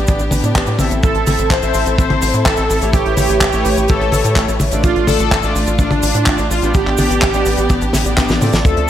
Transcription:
Already playing: string section B3 D4 G4
0.07 analog synth bass A1, analog polysynth B3 D4 G4 D5, kick, closed hi-hat, cabasa
0.19 analog synth bass A1, closed hi-hat, cabasa
0.31 analog synth bass A1, open hi-hat, high tom, cabasa
0.43 analog synth bass A2, analog polysynth B3 D4 G4 D5, closed hi-hat, cabasa
0.55 analog synth bass A1, analog polysynth B3 D4 G4 D5, kick, clap, closed hi-hat, cabasa
0.66 analog synth bass A2, closed hi-hat, cabasa
0.79 analog synth bass A1, analog polysynth C4 E4 A4 E5, open hi-hat, high tom, cabasa
0.91 analog synth bass A1, closed hi-hat, cabasa
1.03 analog synth bass A1, string section C4 E4 A4, analog polysynth A4, kick, closed hi-hat, cabasa
1.15 analog synth bass A1, closed hi-hat
1.26 analog synth bass A1, analog polysynth C4 E4 A4 E5, open hi-hat, high tom, cabasa
1.39 analog synth bass A1, closed hi-hat, cabasa
1.50 analog synth bass A1, analog polysynth C5, kick, clap, closed hi-hat, cabasa
1.62 analog synth bass A1, analog polysynth C4 E4 A4 E5, closed hi-hat, cabasa
1.74 analog synth bass A1, open hi-hat, cabasa
1.86 analog synth bass A1, closed hi-hat, cabasa
1.98 analog synth bass A1, analog polysynth C4 E4 A4 C5 E5, kick, closed hi-hat, cabasa
2.10 analog synth bass A1, closed hi-hat, high tom
2.22 analog synth bass A1, open hi-hat, cabasa
2.33 analog synth bass A2, closed hi-hat, cabasa
2.45 analog synth bass A1, analog polysynth C4 E4 A4 E5, kick, clap, closed hi-hat, cabasa
2.57 analog synth bass A1, closed hi-hat, cabasa
2.70 analog synth bass A1, open hi-hat, cabasa
2.82 analog synth bass A1, analog polysynth A3 E4 G4 C#5, closed hi-hat, cabasa
2.93 analog synth bass A1, string section A3 G4 B4 C#5, analog polysynth G4, kick, closed hi-hat, cabasa
3.06 analog synth bass A1, closed hi-hat
3.17 analog synth bass A1, analog polysynth A3 E4 G4 C#5, open hi-hat, high tom, cabasa
3.29 analog synth bass A1, closed hi-hat, cabasa
3.41 analog synth bass A1, kick, clap, closed hi-hat, cabasa
3.52 analog synth bass A1, analog polysynth A3 E4 G4 C#5, closed hi-hat, cabasa
3.65 analog synth bass A1, open hi-hat, cabasa
3.77 analog synth bass A1, closed hi-hat, cabasa
3.88 analog synth bass A1, analog polysynth A3 E4 G4 A4 C#5, kick, closed hi-hat, cabasa
4.01 analog synth bass A1, closed hi-hat
4.12 analog synth bass A1, open hi-hat, high tom, cabasa
4.24 analog synth bass A2, closed hi-hat, cabasa
4.36 analog synth bass A1, analog polysynth A3 E4 G4 C#5, kick, clap, closed hi-hat, cabasa
4.48 analog synth bass A1, closed hi-hat, cabasa
4.60 analog synth bass A1, open hi-hat, high tom, cabasa
4.71 analog synth bass A1, analog polysynth A3 D4 F4 D5, closed hi-hat, cabasa
4.84 analog synth bass A1, string section D4 F4, analog polysynth F4, kick, closed hi-hat, cabasa
4.96 analog synth bass A1, closed hi-hat
5.07 analog synth bass A1, analog polysynth A3 D4 F4 A4 D5, open hi-hat, high tom, cabasa
5.19 analog synth bass A1, closed hi-hat, cabasa
5.31 analog synth bass A1, kick, clap, closed hi-hat, cabasa
5.43 analog synth bass A1, analog polysynth A3 D4 F4 D5, closed hi-hat, cabasa
5.55 analog synth bass A1, open hi-hat, cabasa
5.67 analog synth bass A1, closed hi-hat, cabasa
5.79 analog synth bass A1, analog polysynth A3 D4 F4 D5, kick, closed hi-hat, cabasa
5.91 analog synth bass A1, closed hi-hat, high tom
6.02 analog synth bass A1, open hi-hat, cabasa
6.15 analog synth bass A2, closed hi-hat, cabasa
6.26 analog synth bass A1, analog polysynth A3 D4 F4 D5, kick, clap, closed hi-hat, cabasa
6.38 analog synth bass A1, closed hi-hat, cabasa
6.50 analog synth bass A1, analog polysynth F4, open hi-hat, cabasa
6.62 analog synth bass A1, analog polysynth B3 D4 G4 D5, closed hi-hat, cabasa
6.74 analog synth bass A1, string section B3 G4, analog polysynth G4, kick, closed hi-hat, cabasa
6.86 analog synth bass A1, clap, closed hi-hat
6.98 analog synth bass A1, analog polysynth B3 D4 G4 D5, open hi-hat, high tom, cabasa
7.10 analog synth bass A1, closed hi-hat, cabasa
7.22 analog synth bass A1, kick, clap, closed hi-hat, cabasa
7.34 analog synth bass A1, analog polysynth B3 D4 G4 D5, closed hi-hat, cabasa
7.45 analog synth bass A1, open hi-hat, cabasa
7.58 analog synth bass A1, closed hi-hat, cabasa
7.69 analog synth bass A1, analog polysynth B3 D4 G4 D5, kick, closed hi-hat, cabasa
7.81 analog synth bass A1, closed hi-hat, cabasa
7.93 analog synth bass A1, snare, open hi-hat, high tom, cabasa
8.05 analog synth bass A1, analog polysynth B3 D4 G4 D5, closed hi-hat, cabasa
8.17 analog synth bass A1, analog polysynth B3 D4 G4 D5, kick, snare, clap, closed hi-hat, cabasa
8.28 analog synth bass A1, snare, closed hi-hat, cabasa
8.41 analog synth bass A2, analog polysynth C4 F4 A4 D5, open hi-hat, high tom, cabasa
8.53 analog synth bass A1, snare, closed hi-hat, cabasa
8.65 analog synth bass D2, string section D3 A3 C4 F4 E5, analog polysynth A4, kick, closed hi-hat, cabasa
8.77 analog synth bass D2, closed hi-hat

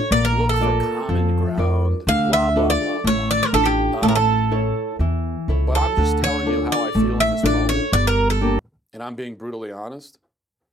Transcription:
Already playing: bouzouki C#5
0.11 upright bass A#1, nylon-string guitar A#3, bouzouki D5
0.25 bouzouki A#4
0.49 bouzouki A4
0.60 nylon-string guitar A#3 F4 D5
1.09 upright bass F2, nylon-string guitar F3
1.58 upright bass F2, nylon-string guitar F4 A#4 D5
2.07 upright bass D2, nylon-string guitar D3, bouzouki F5
2.33 bouzouki E5
2.56 nylon-string guitar D4 F4 A4
2.70 bouzouki D5
3.04 upright bass A1, nylon-string guitar A3, bouzouki C#5
3.31 bouzouki D5
3.43 bouzouki A#4
3.53 upright bass A1, nylon-string guitar D4 F4 A4, bouzouki A4
3.66 bouzouki G4
4.02 upright bass A1, nylon-string guitar A3, bouzouki A4
4.08 bouzouki A#4
4.15 bouzouki A4
4.51 nylon-string guitar E4 A4 C#5
4.99 upright bass E2, nylon-string guitar E3
5.48 upright bass C#2, nylon-string guitar E4 A4 C#5
5.75 bouzouki A4
5.97 upright bass D2, nylon-string guitar D3
6.24 bouzouki C#5
6.46 nylon-string guitar D4 F4 A4
6.72 bouzouki D5
6.95 upright bass A1, nylon-string guitar A3
7.20 bouzouki E5
7.43 upright bass A1, nylon-string guitar D4 F4 A4, bouzouki D5
7.69 bouzouki C#5
7.92 upright bass G1, nylon-string guitar G3, bouzouki D5
8.07 bouzouki A#4
8.30 bouzouki A4
8.41 nylon-string guitar A#3 D4 G4

